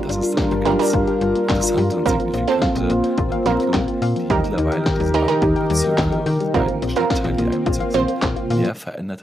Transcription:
Already playing: analog synth pad G3 D4 F4 A#4, synth pluck D4 G4 A#4
0.09 fm bass G1, synth arpeggio sound D4, closed hi-hat
0.23 synth arpeggio sound F4, closed hi-hat
0.37 synth arpeggio sound G4, kick, snare, closed hi-hat
0.51 fm bass G1, synth arpeggio sound G3, closed hi-hat
0.65 fm bass G1, synth arpeggio sound A#3, synth pluck D4 G4 A#4, closed hi-hat
0.79 synth pluck D4 G4 A#4, synth arpeggio sound D4, closed hi-hat
0.93 fm bass G1, synth arpeggio sound F4, kick, closed hi-hat
1.07 synth arpeggio sound G4, closed hi-hat
1.21 fm bass G1, synth arpeggio sound G3, closed hi-hat
1.36 synth arpeggio sound A#3, closed hi-hat
1.50 fm bass G1, synth arpeggio sound D4, kick, snare, clap, closed hi-hat
1.64 synth arpeggio sound F4, closed hi-hat
1.78 fm bass G2, synth arpeggio sound G4, open hi-hat
1.92 synth arpeggio sound G3, closed hi-hat
2.06 fm bass A#1, synth arpeggio sound F3, analog synth pad A#3 C4, synth pluck C4 F4 A#4, kick, closed hi-hat
2.20 synth arpeggio sound A#3, closed hi-hat
2.34 fm bass A#1, synth arpeggio sound C4, closed hi-hat
2.47 synth pluck C4 F4 A4, synth arpeggio sound F4, closed hi-hat
2.62 synth arpeggio sound F5, kick, snare, closed hi-hat
2.76 fm bass A#1, synth arpeggio sound F3, closed hi-hat
2.90 fm bass A#1, synth arpeggio sound A#3, closed hi-hat
3.04 synth arpeggio sound C4, closed hi-hat
3.18 fm bass A#1, synth arpeggio sound F4, kick, closed hi-hat
3.32 synth arpeggio sound F5, closed hi-hat
3.46 fm bass A#1, synth arpeggio sound F3, synth pluck C4 F4 A#4, closed hi-hat
3.60 synth arpeggio sound A#3, closed hi-hat
3.74 fm bass A#1, synth arpeggio sound C4, kick, snare, clap, closed hi-hat
3.88 synth arpeggio sound F4, closed hi-hat
4.02 fm bass A#2, synth arpeggio sound F5, open hi-hat
4.16 synth arpeggio sound F3, closed hi-hat
4.30 fm bass D#2, analog synth pad D#3 D#4 G4 A#4, synth arpeggio sound G3, synth pluck D#4 G4 A#4, kick, closed hi-hat
4.44 synth arpeggio sound A#3, closed hi-hat
4.58 fm bass D#2, synth arpeggio sound D#4, closed hi-hat
4.72 synth arpeggio sound G4, closed hi-hat
4.86 synth arpeggio sound G5, kick, snare, closed hi-hat
5.00 fm bass D#2, synth arpeggio sound G3, closed hi-hat
5.14 fm bass D#2, synth arpeggio sound A#3, synth pluck D#4 G4 A#4, closed hi-hat
5.28 synth pluck D#4 G4 A#4, synth arpeggio sound D#4, closed hi-hat
5.42 fm bass D#2, synth arpeggio sound G4, kick, closed hi-hat
5.56 synth arpeggio sound G5, closed hi-hat
5.70 fm bass D#2, synth arpeggio sound G3, closed hi-hat
5.84 synth arpeggio sound A#3, closed hi-hat
5.98 fm bass D#2, synth arpeggio sound D#4, kick, snare, clap, closed hi-hat
6.12 synth arpeggio sound G4, closed hi-hat
6.26 fm bass D#3, synth arpeggio sound G5, open hi-hat
6.40 synth arpeggio sound G3, closed hi-hat
6.54 fm bass A#1, synth arpeggio sound F3, analog synth pad A#3 C4 F4, synth pluck C4 F4 A#4, kick, closed hi-hat
6.68 synth arpeggio sound A#3, closed hi-hat
6.82 fm bass A#1, synth arpeggio sound C4, closed hi-hat
6.96 synth pluck C4 F4 A#4, synth arpeggio sound F4, closed hi-hat
7.10 synth arpeggio sound F5, kick, snare, closed hi-hat
7.24 fm bass A#1, synth arpeggio sound F3, closed hi-hat
7.38 fm bass A#1, synth arpeggio sound A#3, closed hi-hat
7.52 synth arpeggio sound C4, closed hi-hat
7.66 fm bass A#1, synth arpeggio sound F4, kick, closed hi-hat
7.80 synth arpeggio sound F5, closed hi-hat
7.94 fm bass A#1, synth arpeggio sound F3, synth pluck C4 F4 C5, closed hi-hat
8.08 synth arpeggio sound A#3, closed hi-hat
8.22 fm bass A#1, synth arpeggio sound C4, kick, snare, clap, closed hi-hat
8.36 synth arpeggio sound F4, closed hi-hat
8.50 fm bass A#2, synth arpeggio sound F5, open hi-hat
8.64 synth arpeggio sound F3, closed hi-hat

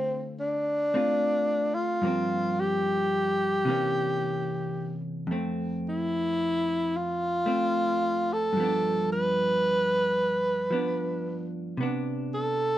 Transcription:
Already playing: hollow-body jazz guitar D3 A3 C4 F4, tenor saxophone C4
0.40 tenor saxophone D4
0.94 hollow-body jazz guitar A3 C4 F4
1.75 tenor saxophone F4
2.02 hollow-body jazz guitar G2 F3 A#3
2.07 hollow-body jazz guitar C4
2.60 tenor saxophone G4
3.65 hollow-body jazz guitar C3 E3 A#3
3.70 hollow-body jazz guitar C#4
5.27 hollow-body jazz guitar F2
5.31 hollow-body jazz guitar A3 C4
5.89 tenor saxophone E4
6.97 tenor saxophone F4
7.46 hollow-body jazz guitar A3 C4
8.33 tenor saxophone A4
8.53 hollow-body jazz guitar G2
8.57 hollow-body jazz guitar F3 B3
8.63 hollow-body jazz guitar D4
9.12 tenor saxophone B4
10.71 hollow-body jazz guitar F3 B3 D4
11.77 hollow-body jazz guitar C3 B3
11.83 hollow-body jazz guitar D4
12.34 tenor saxophone A4

